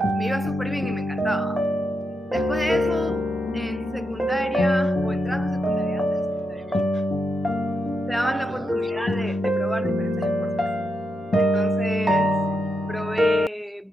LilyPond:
<<
  \new Staff \with { instrumentName = "Grand piano" } { \time 3/4 \key g \minor \tempo 4 = 81 << { g''4. ees''8 d''4 | c''8 bes'2 c''8 | d''4. ees''8 d''4 | d''4 f''4 g''8 bes'8~ |
bes'8 c''4 d''8 f''4 | ees''4 bes''4. bes'8 | } \\ { r2. | r2. | r2. | r2 r8 f'8~ |
f'4 r2 | bes'4 d''4. ees'8 | } >> }
  \new Staff \with { instrumentName = "Grand piano" } { \clef bass \time 3/4 \key g \minor g,8 d8 g8 bes4. | d,8 d8 g8 bes4. | fis,8 d8 fis8 a4. | g,8 d8 bes8 d'4. |
g,4 <f g bes>2 | g,4 <ees g>2 | }
>>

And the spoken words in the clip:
me iba súper bien y me encantaba. Después de eso, en secundaria, o entrando en secundaria, antes de secundaria, te daban la oportunidad de, de, probar diferentes deportes. Entonces, probé